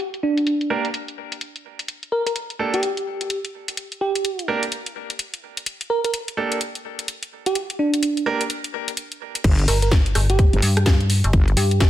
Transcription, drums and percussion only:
0.14 closed hi-hat soft
0.37 closed hi-hat soft
0.47 closed hi-hat medium
0.61 closed hi-hat soft
0.85 closed hi-hat soft
0.94 closed hi-hat medium
1.08 closed hi-hat soft
1.32 closed hi-hat soft
1.41 closed hi-hat medium
1.56 closed hi-hat soft
1.79 closed hi-hat soft
1.88 closed hi-hat medium
2.03 closed hi-hat soft
2.27 closed hi-hat soft
2.36 closed hi-hat medium
2.50 closed hi-hat soft
2.74 closed hi-hat soft
2.83 closed hi-hat medium
2.97 closed hi-hat soft
3.21 closed hi-hat soft
3.30 closed hi-hat medium
3.45 closed hi-hat soft
3.68 closed hi-hat soft
3.77 closed hi-hat medium
3.92 closed hi-hat soft
4.15 closed hi-hat soft
4.25 closed hi-hat medium
4.39 closed hi-hat soft
4.63 closed hi-hat medium
4.72 closed hi-hat medium
4.86 closed hi-hat soft
5.10 closed hi-hat soft
5.19 closed hi-hat medium
5.34 closed hi-hat soft
5.57 closed hi-hat soft
5.66 closed hi-hat medium
5.81 closed hi-hat soft
6.04 closed hi-hat medium
6.14 closed hi-hat medium
6.28 closed hi-hat soft
6.52 closed hi-hat medium
6.61 closed hi-hat medium
6.75 closed hi-hat soft
6.99 closed hi-hat medium
7.08 closed hi-hat medium
7.23 closed hi-hat soft
7.46 closed hi-hat medium
7.55 closed hi-hat medium
7.70 closed hi-hat soft
7.94 closed hi-hat medium
8.03 closed hi-hat medium
8.17 closed hi-hat soft
8.41 closed hi-hat medium
8.50 closed hi-hat medium
8.64 closed hi-hat soft
8.88 closed hi-hat medium
8.97 closed hi-hat medium
9.12 closed hi-hat soft
9.35 closed hi-hat medium
9.44 kick loud
9.44 closed hi-hat medium
9.44 crash loud
9.59 closed hi-hat soft
9.68 open hi-hat loud
9.82 closed hi-hat medium
9.92 kick loud
9.92 snare loud
9.92 closed hi-hat medium
10.06 closed hi-hat soft
10.15 cross-stick medium
10.15 open hi-hat medium
10.30 closed hi-hat medium
10.39 kick loud
10.39 closed hi-hat medium
10.53 closed hi-hat soft
10.62 open hi-hat loud
10.77 cross-stick medium
10.77 closed hi-hat medium
10.86 kick loud
10.86 snare loud
10.86 closed hi-hat medium
11.01 closed hi-hat soft
11.10 open hi-hat medium
11.24 closed hi-hat medium
11.33 kick loud
11.33 closed hi-hat medium
11.48 closed hi-hat soft
11.57 open hi-hat loud
11.71 closed hi-hat medium
11.80 kick loud
11.80 snare loud
11.80 closed hi-hat medium

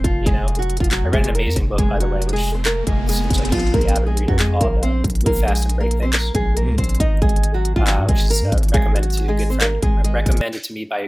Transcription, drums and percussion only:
0.04 kick loud
0.04 closed hi-hat medium
0.26 kick loud
0.26 closed hi-hat medium
0.48 closed hi-hat medium
0.55 closed hi-hat medium
0.62 closed hi-hat medium
0.70 closed hi-hat medium
0.77 kick medium
0.77 closed hi-hat medium
0.84 closed hi-hat medium
0.91 clap loud
0.91 closed hi-hat medium
1.13 kick loud
1.13 closed hi-hat soft
1.24 closed hi-hat medium
1.35 closed hi-hat medium
1.56 kick medium
1.56 closed hi-hat medium
1.78 kick loud
1.78 closed hi-hat medium
2.00 closed hi-hat medium
2.22 closed hi-hat medium
2.29 closed hi-hat medium
2.36 closed hi-hat soft
2.43 open hi-hat medium
2.65 clap loud
2.65 closed hi-hat medium
2.87 kick loud
2.87 closed hi-hat medium
3.09 closed hi-hat medium
3.30 kick medium
3.30 closed hi-hat medium
3.38 closed hi-hat medium
3.45 closed hi-hat medium
3.52 kick loud
3.52 closed hi-hat medium
3.52 crash loud
3.59 closed hi-hat soft
3.67 closed hi-hat soft
3.74 kick loud
3.74 closed hi-hat soft
3.81 closed hi-hat medium
3.88 closed hi-hat medium
3.96 closed hi-hat medium
4.17 closed hi-hat medium
4.28 kick medium
4.39 clap loud
4.39 closed hi-hat medium
4.61 kick loud
4.61 closed hi-hat medium
4.83 closed hi-hat medium
5.04 kick medium
5.04 closed hi-hat medium
5.10 closed hi-hat medium
5.15 closed hi-hat medium
5.21 closed hi-hat medium
5.26 kick loud
5.26 closed hi-hat medium
5.48 closed hi-hat soft
5.55 closed hi-hat medium
5.62 closed hi-hat medium
5.69 closed hi-hat medium
5.91 closed hi-hat medium
6.13 clap loud
6.13 closed hi-hat medium
6.35 kick loud
6.35 closed hi-hat medium
6.57 closed hi-hat medium
6.78 kick medium
6.78 closed hi-hat medium
6.78 open hi-hat medium
6.84 closed hi-hat medium
6.89 closed hi-hat medium
6.95 closed hi-hat medium
7.00 kick loud
7.00 closed hi-hat medium
7.22 kick loud
7.22 closed hi-hat soft
7.29 closed hi-hat medium
7.36 closed hi-hat medium
7.43 closed hi-hat medium
7.65 closed hi-hat medium
7.76 kick medium
7.87 clap loud
7.87 closed hi-hat medium
8.09 kick loud
8.09 closed hi-hat medium
8.31 closed hi-hat medium
8.52 kick medium
8.52 closed hi-hat medium
8.58 closed hi-hat medium
8.63 closed hi-hat medium
8.69 closed hi-hat medium
8.74 kick loud
8.74 closed hi-hat medium
8.96 closed hi-hat medium
9.03 closed hi-hat medium
9.10 closed hi-hat soft
9.17 closed hi-hat medium
9.39 open hi-hat medium
9.61 clap loud
9.61 closed hi-hat medium
9.82 kick loud
9.82 closed hi-hat medium
10.04 closed hi-hat medium
10.26 kick medium
10.26 closed hi-hat medium
10.32 closed hi-hat medium
10.37 closed hi-hat medium

